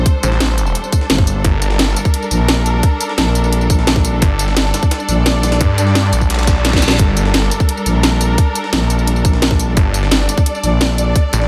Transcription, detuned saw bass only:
0.23 A1
1.45 G1
4.22 G1
5.61 G2
6.13 A#1
6.99 G1
9.77 G1
11.33 A1

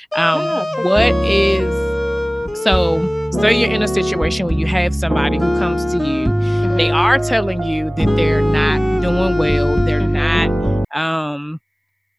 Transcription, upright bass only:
0.96 C#2
2.45 muted upright bass stroke
2.72 D2
4.21 D2
4.49 C#2
6.25 G#1
8.01 G#1
9.49 F#1
9.77 G1
10.64 G1

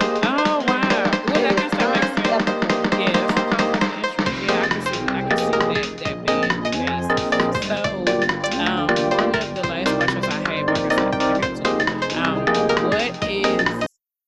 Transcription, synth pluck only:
0.00 C5
0.38 C5
0.68 C5
0.90 C5
1.13 C5
1.35 C5
1.57 C5
1.80 C5
2.02 C5
2.24 C5
2.47 C5
2.69 C5
2.92 C5
3.14 C5
3.36 C5
3.59 C5
3.81 C5
4.04 C5
4.26 C5
4.48 C5
4.86 C5
5.53 A#4
5.75 G#4
6.05 D#5
6.28 D#5
6.65 D#5
7.32 D5
7.55 C5
7.84 D5
8.07 D5
8.44 D5
9.11 C5
9.34 A#4
9.64 C5
9.86 C5
10.23 C5
10.90 D#5
11.12 G5
11.42 C5
11.65 C5
12.02 C5
12.69 A#4
12.92 G#4
13.22 D#5
13.44 D#5
13.81 D#5

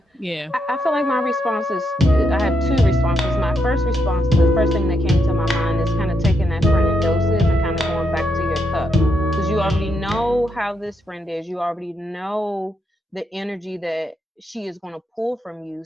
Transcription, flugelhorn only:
0.51 C#5
2.04 D#5
2.43 E5
2.81 E5
3.19 D#5
3.57 B4
3.96 B4
4.35 B4
5.11 C#5
6.65 D#5
7.03 E5
7.42 E5
7.80 D#5
8.19 C#5
8.89 D#5
8.96 C#5

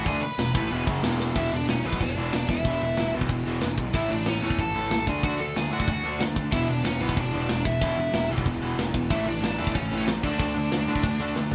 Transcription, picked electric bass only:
0.06 D2
0.22 muted picked electric bass stroke
0.38 E1
0.55 A1
0.70 E1
0.87 F#1
1.03 E1
1.36 E1
1.52 E1
1.68 E1
1.85 B1
2.00 E1
2.17 E1
2.33 E1
2.49 E1
2.65 E1
2.81 E1
2.98 E1
3.15 B1
3.29 E1
3.46 E1
3.62 E1
3.78 B1
3.94 A1
4.10 A1
4.27 A1
4.42 E2
4.58 A1
4.74 A1
4.90 A1
5.07 D2
5.23 D2
5.40 D2
5.56 D2
5.72 A2
5.88 D2
6.04 D2
6.21 D2
6.36 D2
6.53 E1
6.69 E1
6.84 E1
7.01 B1
7.17 E1
7.33 E1
7.50 E1
7.65 E1
7.81 E1
7.97 E1
8.13 E1
8.29 B1
8.45 E1
8.62 E1
8.77 E1
8.94 E1
9.10 A1
9.26 A1
9.42 A1
9.60 E2
9.76 A1
9.92 A1
10.08 A1
10.24 D2
10.40 D2
10.55 D2
10.72 D2
10.87 A2
11.04 D2
11.20 D2
11.35 D2
11.51 D2

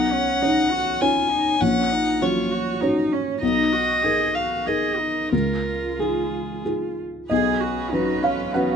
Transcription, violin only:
Already playing: F#5
1.01 G#5
1.61 F#5
2.22 C#5
3.41 D#5
4.35 F5
4.67 D#5
5.33 A#4
5.99 G#4
7.30 G#4
7.93 F#4
8.24 F4
8.55 D#4

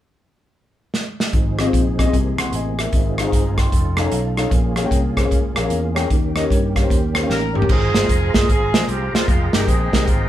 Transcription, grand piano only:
1.34 G#2
1.59 C4 F4 G#4 D#5
1.66 C4 F4 G#4 C5
1.98 C4 F4 G#4 D#5
2.05 C4 F4 G#4 D#5
2.12 C3
2.38 F#5 C6
2.55 D#5 G#5
2.80 A#4 E5
2.94 G#2
3.19 D#4 G#4 C5 F5
3.26 D#4 G#4 C5 F5
3.34 F5 A#5
3.58 G5 C6
3.98 D#4 A4 C#5 F5 G#5
4.05 D#4 A4 C#5 F5
4.13 F5
4.37 D#4 A4 C#5 F5
4.52 A#2
4.77 C#4 G#4 A#4 F5
4.84 C#4 G#4 A#4 G5
5.17 C#4 G#4 A#4 C5
5.23 C#4 G#4 A#4 F5
5.56 C#4 G#4 A#4 F5
5.63 C#4 G#4 A#4 F5
5.95 C#4 G#4 A#4 G5
6.10 D#3
6.36 C#4 G4 A#4 D#5
6.43 C#4 G4 A#4 C#5
6.75 C#4 G4 A#4 F5
6.82 C#4 G4 A#4 C5
7.14 C#4 G4 A#4 C5
7.22 C#4 G4 A#4 F5
7.54 C#4 G4 A#4 C#5
7.70 G#2
7.95 A#3 F4 G#4 C5
8.34 A#3 F4 G#4 C5
8.73 A#3 F4 G#4 C5
9.13 A#3 F4 G#4 C5
9.53 G#3 D#4 G4 A#4
9.92 G#3 D#4 G4 A#4

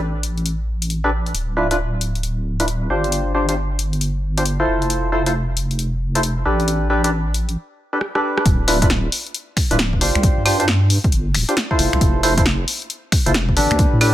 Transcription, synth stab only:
1.04 D4 G4 A4 B4
1.57 D4 E4 F4 B4
1.71 D4 E4 F4 B4
2.60 D4 E4 F4 B4
2.90 D4 F4 G4 C5
3.34 D4 F4 G4 C5
3.49 D4 F4 G4 C5
4.38 D4 F4 G4 C5
4.60 E4 F4 A4 C5
5.12 E4 F4 A4 C5
5.26 E4 F4 A4 C5
6.15 E4 F4 A4 C5
6.45 D4 G4 A4 B4
6.90 D4 G4 A4 B4
7.04 D4 G4 A4 B4
7.93 D4 G4 A4 B4
8.15 D4 G4 A4 B4
8.68 D4 E4 F4 B4
8.82 D4 E4 F4 B4
9.71 D4 E4 F4 B4
10.01 D4 F4 G4 C5
10.45 D4 F4 G4 C5
10.60 D4 F4 G4 C5
11.49 D4 F4 G4 C5
11.71 E4 F4 A4 C5
12.23 E4 F4 A4 C5
12.37 E4 F4 A4 C5
13.26 E4 F4 A4 C5
13.57 D4 G4 A4 B4
14.01 D4 G4 A4 B4

